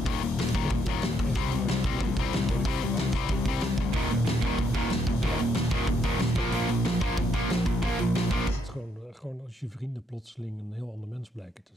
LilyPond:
<<
  \new Staff \with { instrumentName = "Distorted electric guitar" } { \clef bass \time 4/4 \key ees \major \tempo 4 = 185 <ees, bes, ees>8 <ees, bes,>8 <ees, bes,>8 <ees, bes, ees>8 <ees, bes,>8 <ees, bes, ees>8 <ees, bes,>8 <ees, bes,>8 | <c g c'>8 <c g>8 <c g>8 <c g c'>8 <c g>8 <c g c'>8 <c g>8 <c g>8 | <c g c'>8 <c g>8 <c g>8 <c g c'>8 <c g>8 <c g c'>8 <c g>8 <c g>8 | <ees, bes, ees>8 <ees, bes,>8 <ees, bes,>8 <ees, bes, ees>8 <ees, bes,>8 <ees, bes, ees>8 <ees, bes,>8 <ees, bes,>8 |
<ees, bes, ees>8 <ees, bes,>8 <ees, bes,>8 <ees, bes, ees>8 <ees, bes,>8 <ees, bes, ees>8 <ees, bes,>8 <bes, f bes>8 | <bes, f bes>8 <bes, f>8 <bes, f>8 <bes, f bes>8 <bes, f>8 <bes, f bes>8 <bes, f>8 <bes, f>8 | <bes, f bes>8 <bes, f>8 <bes, f>8 <bes, f bes>8 r2 | }
  \new Staff \with { instrumentName = "Distorted electric guitar" } { \clef bass \time 4/4 \key ees \major r1 | r1 | r1 | <ees, bes, ees>8 <ees, bes,>8 <ees, bes,>8 <ees, bes, ees>8 <ees, bes,>8 <ees, bes, ees>8 <ees, bes,>8 <ees, bes,>8 |
<ees, bes, ees>8 <ees, bes,>8 <ees, bes,>8 <ees, bes, ees>8 <ees, bes,>8 <ees, bes, ees>8 <ees, bes,>8 <bes, f bes>8 | <bes, f bes>8 <bes, f>8 <bes, f>8 <bes, f bes>8 <bes, f>8 <bes, f bes>8 <bes, f>8 <bes, f>8 | <bes, f bes>8 <bes, f>8 <bes, f>8 <bes, f bes>8 r2 | }
  \new Staff \with { instrumentName = "Picked electric bass" } { \clef bass \time 4/4 \key ees \major ees,,8 ees,,8 ees,,8 ees,,8 ees,,8 ees,,8 ees,,8 ees,,8 | c,8 c,8 c,8 c,8 bes,,8 c,8 c,8 c,8 | c,8 c,8 c,8 c,8 c,8 c,8 c,8 d,8 | ees,,8 ees,,8 ees,,8 ees,,8 c,8 ees,,8 ees,,8 ees,,8 |
ees,,8 ees,,8 ees,,8 ees,,8 ees,,8 ees,,8 ees,,8 bes,,8 | bes,,8 bes,,8 bes,,8 bes,,8 aes,,8 bes,,8 bes,,8 bes,,8 | bes,,8 bes,,8 bes,,8 bes,,8 r2 | }
  \new DrumStaff \with { instrumentName = "Drums" } \drummode { \time 4/4 <hho bd>8 hho8 <hho sn>8 <hho bd>8 <hho bd>8 <hho bd>8 <hho sn>8 <hho bd>8 | <hho bd>8 hho8 <hho sn>8 <hho bd>8 <hho bd>8 <hho bd>8 <hho sn>8 <hho bd>8 | <hho bd>8 hho8 <hho sn>8 <hho bd>8 <hho bd>8 <hho bd>8 <hho sn>8 <hho bd>8 | <hho bd>8 hho8 <hho sn>8 <hho bd>8 <hho bd>8 <hho bd>8 <hho sn>8 <hho bd>8 |
<hho bd>8 hho8 <hho sn>8 <hho bd>8 <hho bd>8 <hho bd>8 <hho sn>8 <hho bd>8 | hho8 hho8 <hho sn>8 <hho bd>8 <hho bd>8 <hho bd>8 <hho sn>8 <hho bd>8 | <hho bd>8 hho8 <hho sn>8 <hho bd>8 <cymc bd>4 r4 | }
>>